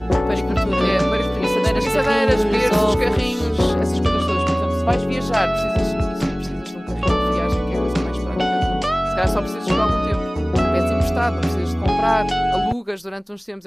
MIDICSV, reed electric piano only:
0, 0, Header, 1, 2, 480
1, 0, Start_track
1, 0, Tempo, 869565
1, 66, Time_signature, 4, 2, 24, 8
1, 7025, End_track
2, 0, Start_track
2, 0, Title_t, "Reed electric piano"
2, 0, Program_c, 0, 4
2, 0, Control_c, 0, 64, 127
2, 0, Note_on_c, 0, 54, 66
2, 0, Note_on_c, 0, 57, 64
2, 0, Note_on_c, 0, 61, 65
2, 0, Note_on_c, 0, 64, 61
2, 0, Note_on_c, 0, 66, 59
2, 0, Note_on_c, 0, 80, 76
2, 57, Note_off_c, 0, 54, 0
2, 57, Note_on_c, 0, 54, 112
2, 62, Note_on_c, 0, 59, 102
2, 69, Note_off_c, 0, 61, 0
2, 69, Note_on_c, 0, 61, 106
2, 73, Control_c, 0, 64, 0
2, 75, Note_off_c, 0, 57, 0
2, 76, Note_off_c, 0, 64, 0
2, 76, Note_off_c, 0, 80, 0
2, 77, Note_on_c, 0, 62, 108
2, 78, Note_off_c, 0, 66, 0
2, 83, Note_on_c, 0, 69, 127
2, 175, Control_c, 0, 64, 127
2, 403, Note_off_c, 0, 54, 0
2, 406, Note_off_c, 0, 59, 0
2, 409, Note_off_c, 0, 61, 0
2, 413, Note_off_c, 0, 62, 0
2, 416, Note_off_c, 0, 69, 0
2, 424, Note_on_c, 0, 54, 78
2, 432, Note_on_c, 0, 59, 65
2, 439, Note_on_c, 0, 57, 71
2, 446, Note_on_c, 0, 62, 74
2, 452, Note_on_c, 0, 69, 87
2, 759, Note_off_c, 0, 54, 0
2, 763, Note_off_c, 0, 59, 0
2, 766, Note_off_c, 0, 57, 0
2, 769, Note_off_c, 0, 62, 0
2, 772, Note_off_c, 0, 69, 0
2, 775, Note_on_c, 0, 54, 65
2, 783, Note_on_c, 0, 59, 61
2, 788, Note_on_c, 0, 61, 63
2, 795, Note_on_c, 0, 62, 66
2, 802, Note_on_c, 0, 69, 76
2, 1021, Note_off_c, 0, 54, 0
2, 1025, Note_off_c, 0, 59, 0
2, 1027, Note_off_c, 0, 61, 0
2, 1030, Note_off_c, 0, 62, 0
2, 1033, Control_c, 0, 64, 0
2, 1034, Note_off_c, 0, 69, 0
2, 1132, Control_c, 0, 64, 127
2, 1257, Note_on_c, 0, 54, 72
2, 1263, Note_on_c, 0, 57, 57
2, 1272, Note_on_c, 0, 61, 61
2, 1276, Note_on_c, 0, 64, 62
2, 1284, Note_on_c, 0, 68, 80
2, 1491, Note_off_c, 0, 54, 0
2, 1497, Note_on_c, 0, 54, 77
2, 1504, Note_off_c, 0, 61, 0
2, 1504, Note_on_c, 0, 59, 68
2, 1505, Note_off_c, 0, 57, 0
2, 1510, Note_on_c, 0, 61, 70
2, 1511, Note_off_c, 0, 64, 0
2, 1514, Control_c, 0, 64, 0
2, 1515, Note_off_c, 0, 68, 0
2, 1518, Note_on_c, 0, 63, 70
2, 1524, Note_on_c, 0, 68, 66
2, 1553, Note_off_c, 0, 68, 0
2, 1560, Note_on_c, 0, 69, 81
2, 1616, Control_c, 0, 64, 127
2, 1951, Note_off_c, 0, 54, 0
2, 1955, Note_off_c, 0, 59, 0
2, 1958, Note_off_c, 0, 61, 0
2, 1962, Note_off_c, 0, 63, 0
2, 1977, Note_on_c, 0, 54, 117
2, 1981, Note_on_c, 0, 59, 105
2, 1983, Note_off_c, 0, 69, 0
2, 1989, Note_on_c, 0, 61, 97
2, 1993, Control_c, 0, 64, 0
2, 1997, Note_on_c, 0, 62, 104
2, 2003, Note_on_c, 0, 66, 98
2, 2033, Note_off_c, 0, 66, 0
2, 2038, Note_on_c, 0, 68, 127
2, 2092, Control_c, 0, 64, 127
2, 2656, Note_off_c, 0, 54, 0
2, 2658, Note_off_c, 0, 59, 0
2, 2662, Note_off_c, 0, 61, 0
2, 2666, Note_off_c, 0, 62, 0
2, 2687, Note_off_c, 0, 68, 0
2, 2696, Note_on_c, 0, 54, 76
2, 2702, Note_on_c, 0, 56, 53
2, 2709, Note_on_c, 0, 61, 62
2, 2714, Control_c, 0, 64, 0
2, 2717, Note_on_c, 0, 64, 65
2, 2723, Note_on_c, 0, 68, 82
2, 2739, Note_on_c, 0, 57, 68
2, 2742, Note_off_c, 0, 56, 0
2, 2823, Control_c, 0, 64, 127
2, 3151, Note_off_c, 0, 54, 0
2, 3157, Note_off_c, 0, 61, 0
2, 3161, Note_off_c, 0, 64, 0
2, 3164, Note_off_c, 0, 68, 0
2, 3172, Note_off_c, 0, 57, 0
2, 3173, Note_on_c, 0, 54, 65
2, 3180, Note_on_c, 0, 57, 66
2, 3187, Note_on_c, 0, 61, 62
2, 3194, Note_on_c, 0, 64, 60
2, 3201, Note_on_c, 0, 68, 73
2, 3854, Note_off_c, 0, 54, 0
2, 3857, Note_off_c, 0, 57, 0
2, 3861, Note_off_c, 0, 61, 0
2, 3864, Note_off_c, 0, 64, 0
2, 3868, Note_off_c, 0, 68, 0
2, 3896, Note_on_c, 0, 54, 86
2, 3903, Note_on_c, 0, 59, 89
2, 3909, Note_on_c, 0, 57, 81
2, 3913, Control_c, 0, 64, 0
2, 3915, Note_on_c, 0, 62, 86
2, 3923, Note_on_c, 0, 69, 103
2, 4003, Control_c, 0, 64, 127
2, 4243, Note_off_c, 0, 54, 0
2, 4246, Note_off_c, 0, 59, 0
2, 4249, Note_off_c, 0, 57, 0
2, 4252, Note_off_c, 0, 62, 0
2, 4256, Note_off_c, 0, 69, 0
2, 4265, Note_on_c, 0, 54, 76
2, 4273, Note_on_c, 0, 59, 69
2, 4278, Note_on_c, 0, 57, 68
2, 4285, Note_on_c, 0, 62, 70
2, 4293, Note_on_c, 0, 68, 84
2, 4599, Note_off_c, 0, 54, 0
2, 4603, Note_off_c, 0, 59, 0
2, 4606, Note_off_c, 0, 57, 0
2, 4609, Note_off_c, 0, 62, 0
2, 4613, Note_off_c, 0, 68, 0
2, 4617, Note_on_c, 0, 54, 76
2, 4624, Note_on_c, 0, 59, 58
2, 4629, Note_on_c, 0, 61, 64
2, 4636, Note_on_c, 0, 62, 57
2, 4644, Note_on_c, 0, 69, 80
2, 4862, Note_off_c, 0, 54, 0
2, 4865, Note_off_c, 0, 59, 0
2, 4868, Note_off_c, 0, 61, 0
2, 4871, Note_off_c, 0, 62, 0
2, 4874, Control_c, 0, 64, 0
2, 4875, Note_off_c, 0, 69, 0
2, 4969, Control_c, 0, 64, 127
2, 5098, Note_on_c, 0, 54, 67
2, 5104, Note_on_c, 0, 57, 60
2, 5112, Note_on_c, 0, 61, 64
2, 5119, Note_on_c, 0, 64, 59
2, 5126, Note_on_c, 0, 68, 74
2, 5334, Note_off_c, 0, 54, 0
2, 5340, Note_on_c, 0, 54, 75
2, 5345, Note_off_c, 0, 57, 0
2, 5347, Note_off_c, 0, 61, 0
2, 5347, Note_on_c, 0, 59, 68
2, 5352, Note_off_c, 0, 64, 0
2, 5354, Control_c, 0, 64, 0
2, 5354, Note_on_c, 0, 61, 70
2, 5356, Note_off_c, 0, 68, 0
2, 5360, Note_on_c, 0, 63, 70
2, 5368, Note_on_c, 0, 69, 79
2, 5451, Control_c, 0, 64, 127
2, 5793, Note_off_c, 0, 54, 0
2, 5796, Note_off_c, 0, 59, 0
2, 5800, Note_off_c, 0, 61, 0
2, 5803, Note_off_c, 0, 63, 0
2, 5807, Note_off_c, 0, 69, 0
2, 5813, Note_on_c, 0, 54, 87
2, 5820, Note_on_c, 0, 59, 86
2, 5826, Note_on_c, 0, 61, 81
2, 5833, Control_c, 0, 64, 0
2, 5835, Note_on_c, 0, 62, 77
2, 5840, Note_on_c, 0, 66, 82
2, 5871, Note_off_c, 0, 66, 0
2, 5877, Note_on_c, 0, 68, 100
2, 5939, Control_c, 0, 64, 127
2, 6494, Note_off_c, 0, 54, 0
2, 6497, Note_off_c, 0, 59, 0
2, 6501, Note_off_c, 0, 61, 0
2, 6505, Note_off_c, 0, 62, 0
2, 6526, Note_off_c, 0, 68, 0
2, 6533, Note_on_c, 0, 54, 71
2, 6541, Note_on_c, 0, 57, 74
2, 6548, Note_on_c, 0, 61, 66
2, 6553, Control_c, 0, 64, 0
2, 6553, Note_on_c, 0, 64, 63
2, 6560, Note_on_c, 0, 68, 87
2, 6655, Control_c, 0, 64, 127
2, 6989, Note_off_c, 0, 54, 0
2, 6993, Note_off_c, 0, 57, 0
2, 6997, Note_off_c, 0, 61, 0
2, 6999, Note_off_c, 0, 64, 0
2, 7003, Note_off_c, 0, 68, 0
2, 7025, End_track
0, 0, End_of_file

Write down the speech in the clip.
Paricultura, é, pari... espreguiçadeiras, espreguiçadeiras carrinhos, berços, ovos. carrinhos, essas coisas todas. Por exemplo, se vais viajar, precisas, isso aí precisas de um carrinho de viagem, que é a coisa mais prática do mundo. Se calhar só precisas por algum tempo. Pedes emprestado, não precisas de comprar, alugas durante uns tempos.